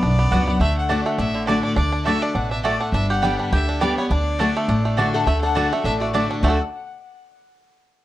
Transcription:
0.00 0.27 B1 medium
0.00 0.58 F#2 medium
0.00 0.18 B3 medium
0.00 0.89 D4 medium
0.00 0.51 D5 loud
0.19 0.30 B3 medium
0.31 0.56 C#2 medium
0.31 0.60 F#3 medium
0.31 0.41 B3 medium
0.31 0.46 B3 medium
0.31 0.60 B3 medium
0.31 0.60 D4 medium
0.31 0.41 F#4 medium
0.31 0.60 F#4 medium
0.31 0.42 D5 medium
0.31 0.42 F#5 loud
0.48 0.60 B3 medium
0.48 0.61 F#5 loud
0.60 1.01 D2 medium
0.60 0.88 D3 medium
0.60 1.03 A3 medium
0.60 0.76 E5 loud
0.77 1.04 F#5 loud
0.89 1.18 D3 medium
0.89 0.99 A3 medium
0.89 1.18 A3 medium
0.89 1.18 D4 medium
0.89 1.00 F#4 medium
0.89 1.18 F#4 medium
0.89 1.00 D5 loud
0.89 1.00 A5 medium
1.06 1.45 A3 medium
1.18 1.60 A1 medium
1.18 1.75 A2 medium
1.18 1.47 D4 medium
1.18 1.46 E5 medium
1.35 1.74 D3 medium
1.47 1.76 D3 medium
1.47 1.58 A3 medium
1.47 1.76 A3 medium
1.47 1.63 D4 medium
1.47 1.76 D4 medium
1.47 1.58 F#4 loud
1.47 1.77 F#4 medium
1.47 1.58 D5 loud
1.47 1.63 D5 medium
1.47 1.58 A5 loud
1.63 1.76 D4 medium
1.63 1.76 D5 medium
1.76 2.18 D2 medium
1.76 2.05 D3 medium
1.76 1.92 D4 medium
1.76 2.04 D5 loud
1.92 2.22 D4 medium
2.05 2.34 D3 medium
2.05 2.16 A3 medium
2.05 2.48 A3 medium
2.05 2.35 A3 loud
2.05 2.35 D4 medium
2.05 2.16 F#4 loud
2.05 2.35 F#4 loud
2.05 2.16 D5 loud
2.05 2.23 E5 loud
2.05 2.16 A5 loud
2.22 2.35 D4 medium
2.22 2.36 D5 medium
2.35 2.76 A1 medium
2.35 2.63 B2 medium
2.35 2.51 D4 medium
2.35 2.50 F#5 loud
2.51 2.81 D4 medium
2.51 2.63 E5 medium
2.64 2.93 A2 medium
2.64 2.74 A3 medium
2.64 2.94 A3 medium
2.64 2.74 F#4 medium
2.64 2.82 D5 medium
2.64 2.74 D5 loud
2.64 2.75 A5 loud
2.80 2.94 D4 medium
2.80 2.93 F#5 loud
2.92 3.34 G1 loud
2.92 3.50 G2 medium
2.92 3.39 D4 medium
2.92 3.08 E5 loud
3.09 3.49 G4 medium
3.09 3.49 F#5 loud
3.22 3.51 D3 medium
3.22 3.65 G3 medium
3.22 3.51 G3 medium
3.22 3.32 B3 medium
3.22 3.52 B3 medium
3.22 3.33 G4 medium
3.22 3.51 G4 loud
3.22 3.33 D5 medium
3.22 3.33 G5 loud
3.39 3.68 D4 medium
3.52 3.93 D2 medium
3.52 3.80 D3 medium
3.52 3.94 G4 medium
3.52 3.79 E5 loud
3.69 4.11 D4 medium
3.80 3.97 D3 medium
3.80 4.10 G3 medium
3.80 3.97 G3 medium
3.80 3.91 B3 medium
3.80 3.98 B3 medium
3.80 3.91 G4 medium
3.80 3.96 G4 medium
3.80 3.96 D5 medium
3.80 3.91 D5 loud
3.80 3.91 G5 loud
3.97 4.11 B3 medium
3.97 4.10 G4 medium
3.97 4.09 C#5 medium
4.10 4.52 D2 medium
4.10 4.38 D3 medium
4.10 4.39 D4 medium
4.10 4.94 D5 medium
4.39 4.67 D3 medium
4.39 4.49 A3 loud
4.39 4.68 A3 medium
4.39 4.68 D4 medium
4.39 4.49 F#4 loud
4.39 4.68 F#4 medium
4.39 4.50 D5 medium
4.39 4.50 A5 loud
4.57 4.84 A3 medium
4.68 5.10 A1 medium
4.68 5.24 A2 medium
4.68 4.97 D4 medium
4.85 5.13 A3 medium
4.97 5.26 D3 medium
4.97 5.07 A3 medium
4.97 5.26 A3 medium
4.97 5.27 D4 medium
4.97 5.26 D4 medium
4.97 5.07 F#4 medium
4.97 5.27 F#4 loud
4.97 5.08 D5 loud
4.97 5.08 A5 medium
5.14 5.26 A3 medium
5.14 5.25 A4 medium
5.14 5.25 F#5 loud
5.25 5.68 D2 loud
5.25 5.54 D3 medium
5.25 5.69 A3 medium
5.25 5.41 A4 medium
5.25 5.41 E5 loud
5.41 5.55 D4 medium
5.41 5.82 A4 medium
5.41 5.81 F#5 loud
5.55 5.71 D3 medium
5.55 5.65 A3 medium
5.55 5.72 A3 medium
5.55 5.84 D4 medium
5.55 5.72 D4 medium
5.55 5.66 F#4 medium
5.55 5.71 F#4 medium
5.55 5.66 D5 loud
5.55 5.66 A5 loud
5.72 6.00 A3 medium
5.72 5.86 D4 soft
5.72 5.85 F#4 medium
5.84 6.26 A1 medium
5.84 6.41 A2 medium
5.84 6.13 D4 medium
5.84 6.00 A4 medium
5.84 5.99 E5 loud
6.00 6.41 A3 medium
6.00 6.13 F#4 medium
6.00 6.12 D5 medium
6.13 6.41 D3 medium
6.13 6.24 A3 medium
6.13 6.42 A3 medium
6.13 6.29 D4 medium
6.13 6.42 D4 medium
6.13 6.35 F#4 medium
6.13 6.24 F#4 medium
6.13 6.43 F#4 medium
6.13 6.35 D5 medium
6.13 6.24 D5 loud
6.13 6.25 A5 loud
6.31 6.43 D4 medium
6.42 6.58 D2 loud
6.42 6.56 D3 medium
6.42 6.58 A3 medium
6.42 6.56 A3 medium
6.42 6.59 A3 medium
6.42 6.57 D4 medium
6.42 6.49 D4 medium
6.42 6.56 F#4 medium
6.42 6.57 F#4 medium
6.42 6.57 D5 medium
6.42 6.58 F#5 medium
6.42 6.57 A5 medium
6.48 6.61 F#4 medium
6.48 6.62 A4 medium

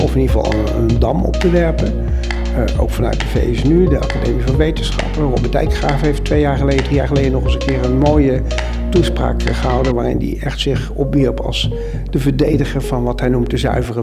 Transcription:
0.00 0.95 B1 medium
0.00 0.94 C#4 medium
0.00 0.94 D#4 medium
0.00 0.94 B4 medium
0.00 closed hi-hat medium
0.00 low bongo medium
0.07 closed hi-hat soft
0.29 0.42 C#5 medium
0.29 kick loud
0.45 0.68 C#5 medium
0.45 closed hi-hat medium
0.52 finger snap loud
0.67 0.97 D#5 medium
0.67 closed hi-hat soft
0.89 closed hi-hat medium
0.89 low bongo medium
0.96 2.74 A#1 medium
0.96 2.74 A#3 medium
0.96 2.74 F4 medium
0.96 2.74 C#5 medium
0.96 kick loud
1.19 low bongo soft
1.34 1.95 D#5 medium
1.34 closed hi-hat soft
1.41 finger snap loud
1.56 closed hi-hat soft
1.78 closed hi-hat medium
1.78 low bongo medium
1.86 closed hi-hat soft
2.08 kick loud
2.23 closed hi-hat medium
2.31 finger snap loud
2.45 closed hi-hat soft
2.68 closed hi-hat medium
2.75 4.53 G#1 medium
2.75 4.53 B3 medium
2.75 6.30 G#4 medium
2.75 4.53 A#4 medium
2.75 kick loud
2.98 low bongo soft
3.13 closed hi-hat soft
3.20 finger snap loud
3.35 kick loud
3.35 closed hi-hat soft
3.58 closed hi-hat medium
3.58 low bongo medium
3.65 closed hi-hat soft
3.86 3.99 C#5 medium
3.86 kick loud
4.01 4.25 C#5 medium
4.01 closed hi-hat soft
4.10 finger snap loud
4.25 closed hi-hat soft
4.47 closed hi-hat medium
4.47 low bongo medium
4.54 6.32 F#1 medium
4.54 6.32 A#3 medium
4.54 6.32 F#4 medium
4.54 4.78 A#4 medium
4.54 kick loud
4.77 low bongo soft
4.92 closed hi-hat soft
4.99 finger snap loud
5.14 closed hi-hat soft
5.37 closed hi-hat soft
5.37 low bongo medium
5.44 closed hi-hat soft
5.66 6.31 G#4 medium
5.66 kick loud
5.82 closed hi-hat soft
5.89 finger snap loud
6.04 closed hi-hat soft
6.26 closed hi-hat medium
6.33 8.11 B1 medium
6.33 8.11 C#4 medium
6.33 8.11 D#4 medium
6.33 8.11 B4 medium
6.33 kick loud
6.56 low bongo soft
6.71 closed hi-hat medium
6.78 finger snap loud
6.94 kick loud
6.94 closed hi-hat soft
7.16 closed hi-hat medium
7.16 low bongo medium
7.24 closed hi-hat soft
7.46 7.58 C#5 medium
7.46 kick loud
7.61 7.84 C#5 medium
7.61 closed hi-hat medium
7.69 finger snap medium
7.84 8.14 D#5 medium
7.84 closed hi-hat soft
8.06 closed hi-hat soft
8.06 low bongo medium
8.12 9.91 A#1 medium
8.12 9.90 A#3 medium
8.12 9.90 F4 medium
8.12 9.90 C#5 medium
8.12 kick loud
8.36 low bongo soft
8.51 9.12 D#5 medium
8.51 closed hi-hat medium
8.58 finger snap loud
8.73 closed hi-hat soft
8.96 closed hi-hat medium
8.96 low bongo medium
9.03 closed hi-hat soft
9.40 closed hi-hat medium
9.47 finger snap loud
9.63 cross-stick soft
9.63 closed hi-hat soft
9.70 cross-stick medium
9.85 cross-stick medium
9.85 closed hi-hat medium
9.92 11.70 G#1 medium
9.92 11.70 B3 medium
9.92 13.47 G#4 medium
9.92 11.70 A#4 medium
10.15 low bongo soft
10.29 closed hi-hat soft
10.74 closed hi-hat soft
10.74 low bongo medium
11.04 11.16 C#5 medium
11.19 11.43 C#5 medium
11.19 closed hi-hat soft
11.41 closed hi-hat soft
11.64 closed hi-hat soft
11.64 low bongo medium
11.71 13.49 F#1 medium
11.71 13.49 A#3 medium
11.71 13.49 F#4 medium
11.71 11.95 A#4 medium
11.94 low bongo soft
12.09 closed hi-hat soft
12.53 closed hi-hat medium
12.53 low bongo medium
12.61 closed hi-hat soft
12.84 13.48 G#4 medium
12.98 closed hi-hat medium
13.20 closed hi-hat soft
13.43 closed hi-hat soft
13.50 13.86 B1 medium
13.50 13.86 C#4 medium
13.50 13.86 D#4 medium
13.50 13.86 B4 medium
13.72 low bongo soft

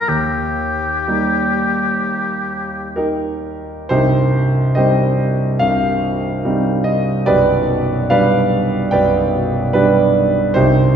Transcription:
0.00 0.12 A#2 soft
0.00 0.12 F3 soft
0.00 0.13 A#3 soft
0.00 0.12 F4 soft
0.00 0.10 A#4 medium
0.08 1.04 D#2 soft
0.08 2.99 G4 medium
1.08 3.88 G3 soft
1.08 3.88 A#3 soft
1.08 2.96 D#4 soft
2.96 3.87 D#4 soft
2.96 3.87 G4 soft
2.96 3.91 A#4 soft
3.89 5.57 C1 soft
3.89 5.57 C2 soft
3.89 4.73 D#4 soft
3.89 4.73 G4 medium
3.89 4.75 C5 medium
4.75 5.57 G3 soft
4.75 5.57 C4 soft
4.75 5.58 D#4 soft
4.75 5.57 G4 soft
4.75 5.57 C5 soft
4.75 5.60 D#5 medium
5.59 7.24 C1 soft
5.59 7.23 C2 soft
5.59 6.85 F5 medium
6.45 7.24 G3 soft
6.45 7.24 C4 soft
6.45 7.24 D#4 soft
6.84 7.27 D#5 medium
7.26 8.88 B0 soft
7.26 8.88 B1 soft
7.26 8.06 G4 medium
7.26 8.06 B4 medium
7.26 8.09 D5 medium
8.10 8.88 G3 soft
8.10 8.89 D4 soft
8.10 8.88 B4 medium
8.10 8.88 D5 soft
8.10 8.92 F5 medium
8.91 10.51 B0 soft
8.91 10.52 B1 soft
8.91 9.70 B4 soft
8.91 9.70 D5 soft
8.91 9.73 G5 medium
9.73 10.52 G3 soft
9.73 10.52 D4 soft
9.73 10.52 G4 soft
9.73 10.55 B4 medium
10.54 10.95 C1 soft
10.54 10.95 C2 soft
10.54 10.95 D#4 medium
10.54 10.95 G4 medium
10.54 10.95 C5 medium

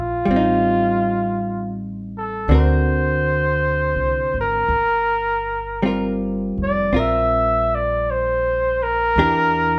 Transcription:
0.00 0.25 A#1 medium
0.00 0.24 G3 soft
0.00 0.29 D4 soft
0.00 0.31 F4 soft
0.00 1.79 F4 medium
0.25 2.45 A1 medium
0.25 2.48 G3 soft
0.31 2.50 C4 soft
0.36 2.52 D#4 soft
2.18 2.57 A4 medium
2.48 3.92 D2 medium
2.48 4.71 D3 soft
2.48 4.72 C4 soft
2.48 4.72 F#4 soft
2.54 4.73 A#4 soft
2.54 4.38 C5 medium
3.96 4.30 C2 soft
4.34 4.68 G#1 medium
4.40 6.20 A#4 medium
4.69 6.53 G1 medium
5.82 9.17 G3 soft
5.82 6.92 C4 soft
5.82 6.93 F4 soft
5.87 6.95 A#4 soft
6.58 6.92 F1 medium
6.63 7.01 D5 medium
6.92 9.12 A#1 medium
6.92 9.16 C4 soft
6.92 9.17 F4 soft
6.92 9.18 A#4 soft
6.99 7.76 E5 medium
7.75 8.12 D5 medium
8.10 8.84 C5 medium
8.83 9.78 A#4 medium
9.16 9.78 E2 medium
9.16 9.78 E3 soft
9.16 9.78 D4 soft
9.16 9.78 G4 soft
9.16 9.78 A#4 soft

